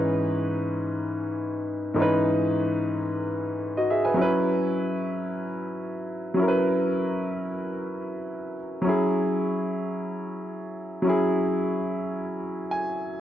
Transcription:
0.00 1.92 G#2 medium
0.00 1.93 E3 medium
0.00 1.93 C#4 medium
0.00 1.94 D#4 medium
0.00 1.95 B4 medium
1.94 4.12 G#2 medium
1.94 4.13 E3 medium
1.94 4.14 C#4 medium
2.00 4.15 D#4 medium
2.00 3.34 B4 medium
3.77 3.90 F#4 medium
3.77 3.89 D#5 medium
3.90 4.04 G#4 medium
3.90 4.04 E5 medium
4.05 4.20 B4 medium
4.05 4.30 G#5 medium
4.14 6.32 F#3 medium
4.14 6.33 C#4 medium
4.19 6.34 E4 medium
4.19 6.35 B4 medium
6.34 8.52 F#3 medium
6.34 8.53 C#4 medium
6.39 8.54 E4 medium
6.39 6.46 A#4 medium
6.48 8.59 B4 medium
8.82 11.00 F#3 medium
8.82 11.01 C#4 medium
8.87 11.02 E4 medium
8.87 11.03 G#4 medium
11.02 13.20 F#3 medium
11.02 13.20 C#4 medium
11.07 13.20 E4 medium
11.07 13.20 G#4 medium
12.71 13.20 G#5 medium

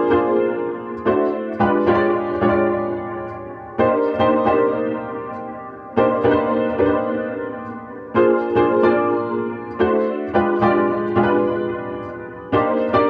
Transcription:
0.00 0.10 A#3 medium
0.00 0.10 D4 medium
0.00 0.10 F4 medium
0.00 0.10 G#4 medium
0.00 0.11 C5 medium
0.10 0.93 A#3 medium
0.10 0.93 D4 medium
0.10 0.93 F4 medium
0.10 0.93 G#4 medium
0.10 0.94 C5 medium
1.05 1.49 A3 medium
1.05 1.49 D4 medium
1.05 1.49 E4 medium
1.05 1.50 F#4 medium
1.05 1.50 C5 medium
1.59 1.81 G#3 medium
1.59 1.81 D4 medium
1.59 1.81 F4 medium
1.59 1.81 G4 medium
1.59 1.81 B4 medium
1.86 2.29 G#3 medium
1.86 2.29 D4 medium
1.86 2.29 F4 medium
1.86 2.29 G4 medium
1.86 1.94 C#5 medium
1.94 2.33 D5 medium
2.41 3.25 G#3 medium
2.41 3.25 D4 medium
2.41 3.25 F4 medium
2.41 3.25 G4 medium
2.41 2.49 C#5 medium
2.49 3.28 D5 medium
3.78 4.09 A#3 medium
3.78 4.10 D4 medium
3.78 4.10 D#4 medium
3.78 4.10 G4 medium
3.78 4.10 C5 medium
4.18 4.40 A#3 medium
4.18 4.40 D4 medium
4.18 4.40 D#4 medium
4.18 4.40 G4 medium
4.18 4.40 C5 medium
4.45 5.29 A#3 medium
4.45 5.29 D4 medium
4.45 5.29 D#4 medium
4.45 5.29 G4 medium
4.45 5.30 C5 medium
5.96 6.17 A#3 medium
5.96 6.17 D4 medium
5.96 6.18 D#4 medium
5.96 6.18 G4 medium
5.96 6.18 C5 medium
6.23 6.65 A#3 medium
6.23 6.65 D4 medium
6.23 6.66 D#4 medium
6.23 6.66 G4 medium
6.23 6.31 B4 medium
6.31 6.69 C5 medium
6.78 7.61 A#3 medium
6.78 7.62 D4 medium
6.78 7.62 D#4 medium
6.78 7.62 G4 medium
6.78 6.85 B4 medium
6.86 7.65 C5 medium
8.14 8.46 A#3 medium
8.14 8.46 D4 medium
8.14 8.46 F4 medium
8.14 8.47 G#4 medium
8.14 8.47 C5 medium
8.55 8.77 A#3 medium
8.55 8.77 D4 medium
8.55 8.77 F4 medium
8.55 8.77 G#4 medium
8.55 8.77 C5 medium
8.82 9.66 A#3 medium
8.82 9.66 D4 medium
8.82 9.66 F4 medium
8.82 9.67 G#4 medium
8.82 9.67 D5 medium
9.79 10.23 A3 medium
9.79 10.23 D4 medium
9.79 10.23 E4 medium
9.79 10.23 F#4 medium
9.79 10.23 C5 medium
10.33 10.54 G#3 medium
10.33 10.55 D4 medium
10.33 10.55 F4 medium
10.33 10.55 G4 medium
10.33 10.55 B4 medium
10.61 11.03 G#3 medium
10.61 11.03 D4 medium
10.61 11.03 F4 medium
10.61 11.03 G4 medium
10.61 11.03 D5 medium
11.16 11.99 G#3 medium
11.16 11.99 D4 medium
11.16 11.99 F4 medium
11.16 11.99 G4 medium
11.16 11.23 G#4 medium
11.23 12.03 B4 medium
12.52 12.84 A#3 medium
12.52 12.84 D4 medium
12.52 12.84 D#4 medium
12.52 12.84 G4 medium
12.52 12.84 C5 medium
12.93 13.10 A#3 medium
12.93 13.10 D4 medium
12.93 13.10 D#4 medium
12.93 13.10 G4 medium
12.93 13.10 D5 medium

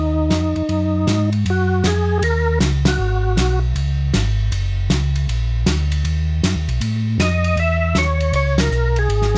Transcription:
0.00 0.30 D#2 medium
0.00 1.30 D#4 medium
0.30 0.54 F2 medium
0.30 snare medium
0.30 hi-hat pedal soft
0.30 ride medium
0.56 0.63 F2 soft
0.56 ride soft
0.69 1.06 F#2 medium
0.69 ride soft
1.07 1.45 G#2 medium
1.07 snare medium
1.07 hi-hat pedal medium
1.07 ride medium
1.32 ride soft
1.46 1.83 F#2 medium
1.46 ride medium
1.50 1.87 F#4 medium
1.84 2.21 F2 medium
1.84 2.18 G#4 medium
1.84 snare medium
1.84 hi-hat pedal medium
1.84 ride medium
2.19 2.59 D#2 medium
2.19 2.23 G#4 medium
2.19 ride medium
2.24 2.59 A#4 loud
2.60 2.98 C#2 medium
2.60 snare medium
2.60 hi-hat pedal medium
2.60 ride medium
2.85 3.59 F#4 medium
2.85 snare medium
2.85 ride medium
2.99 3.36 G#1 medium
3.37 3.74 B1 medium
3.37 snare medium
3.37 hi-hat pedal medium
3.37 ride medium
3.75 4.13 C#2 medium
3.75 ride medium
4.13 4.51 G#1 medium
4.13 snare medium
4.13 hi-hat pedal medium
4.13 ride medium
4.52 4.89 F#1 medium
4.52 ride medium
4.90 5.27 C#2 medium
4.90 snare medium
4.90 hi-hat pedal medium
4.90 ride medium
5.16 ride soft
5.28 5.65 A#1 medium
5.28 ride medium
5.66 6.04 D2 medium
5.66 snare medium
5.66 hi-hat pedal medium
5.66 ride medium
5.92 ride medium
6.04 6.42 D#2 medium
6.04 ride medium
6.43 6.55 F#2 medium
6.43 snare medium
6.43 hi-hat pedal medium
6.43 ride medium
6.55 6.68 D#2 medium
6.68 6.80 B1 medium
6.68 ride soft
6.80 7.18 A2 medium
6.80 ride medium
7.18 7.56 F2 loud
7.18 7.59 D#5 medium
7.18 snare medium
7.18 hi-hat pedal medium
7.18 ride medium
7.44 ride medium
7.56 7.94 E2 medium
7.56 7.98 E5 loud
7.56 ride medium
7.94 8.32 D#2 medium
7.94 8.34 C#5 medium
7.94 snare medium
7.94 hi-hat pedal medium
7.94 ride medium
8.20 ride soft
8.32 8.70 C#2 medium
8.32 8.60 C#5 loud
8.32 ride medium
8.58 8.99 A#4 medium
8.58 snare medium
8.58 ride medium
8.71 9.08 B1 medium
8.71 hi-hat pedal medium
8.96 9.37 G#4 medium
8.96 ride soft
9.09 9.37 G#1 medium
9.09 ride medium
9.22 snare soft

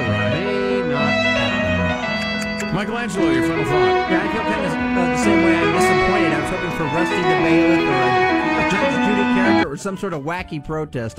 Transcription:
0.00 0.94 E2 soft
0.00 2.06 B3 soft
0.00 0.33 D#5 medium
0.19 0.42 B3 soft
0.19 0.42 B4 soft
0.32 0.43 C#5 medium
0.44 0.68 A4 soft
0.44 0.95 B4 medium
0.44 0.68 B4 soft
0.70 0.94 B3 soft
0.70 0.94 B4 soft
0.96 1.49 G#2 medium
0.96 1.37 E5 medium
1.24 1.48 B3 soft
1.24 1.48 B4 soft
1.36 1.50 C#5 medium
1.48 2.04 B1 medium
1.48 1.90 D#5 medium
1.78 2.02 B3 soft
1.78 2.03 B4 soft
1.89 2.05 F#5 medium
2.03 3.13 E2 soft
2.03 2.95 G#3 soft
2.03 2.60 E5 medium
2.34 2.58 B3 soft
2.34 2.59 B4 soft
2.62 2.86 G#4 soft
2.62 2.86 B4 soft
2.90 3.14 B3 soft
2.90 3.14 B4 soft
3.16 4.18 E2 medium
3.16 3.53 E4 medium
3.16 3.57 E4 medium
3.30 3.51 B3 soft
3.43 3.64 B4 soft
3.56 3.77 B3 soft
3.56 3.61 G#4 medium
3.56 3.68 G#4 medium
3.68 4.09 F#4 medium
3.68 4.07 F#4 medium
3.68 3.90 B4 soft
3.82 4.03 B3 soft
3.96 4.15 B4 soft
4.07 4.20 B3 soft
4.07 4.19 E4 medium
4.07 4.20 E4 medium
4.19 5.20 E2 medium
4.19 4.59 D#4 medium
4.33 4.54 B3 soft
4.46 4.66 B4 soft
4.58 4.79 B3 soft
4.58 4.69 C#4 medium
4.58 4.70 C#4 medium
4.70 5.21 B3 medium
4.70 5.24 B3 medium
4.70 4.92 B4 medium
4.84 5.05 B3 soft
4.96 5.17 B4 medium
5.10 5.23 B3 soft
5.22 5.73 G#2 medium
5.22 5.61 E4 medium
5.22 5.77 B4 medium
5.37 5.57 B3 medium
5.48 5.69 B4 medium
5.61 5.75 B3 medium
5.61 5.67 G#4 medium
5.74 6.26 A2 medium
5.74 6.18 F#4 medium
5.74 6.31 E5 medium
5.88 6.10 E4 medium
6.01 6.23 C#5 medium
6.14 6.28 E4 soft
6.14 6.30 E4 medium
6.29 7.33 B1 medium
6.29 6.83 D#4 medium
6.29 6.78 F#5 soft
6.43 6.64 B3 soft
6.57 6.78 B4 soft
6.70 6.91 B3 soft
6.82 7.05 B4 soft
6.82 7.11 A5 medium
6.96 7.18 B3 soft
6.96 7.02 E4 medium
7.10 7.16 G#4 medium
7.10 7.32 B4 soft
7.10 7.34 B5 medium
7.24 7.37 B3 soft
7.24 7.40 F#4 medium
7.35 8.39 E2 medium
7.35 7.80 E4 medium
7.35 8.42 G#5 medium
7.50 7.72 B3 soft
7.64 7.85 B4 soft
7.76 7.98 B3 soft
7.76 7.92 G#4 medium
7.90 8.31 F#4 medium
7.90 8.11 B4 soft
8.03 8.23 B3 medium
8.16 8.36 B4 medium
8.29 8.42 B3 medium
8.29 8.41 E4 medium
8.40 9.42 E2 medium
8.40 8.80 D#4 medium
8.40 9.42 A5 medium
8.55 8.75 B3 medium
8.68 8.88 B4 medium
8.80 9.01 B3 medium
8.80 8.86 C#4 medium
8.94 9.46 B3 medium
8.94 9.14 B4 medium
9.06 9.26 B3 medium
9.19 9.39 B4 medium
9.31 9.44 B3 medium
9.43 9.63 G#2 medium
9.43 9.63 E4 medium
9.43 9.63 G#5 medium
9.58 9.63 B3 medium

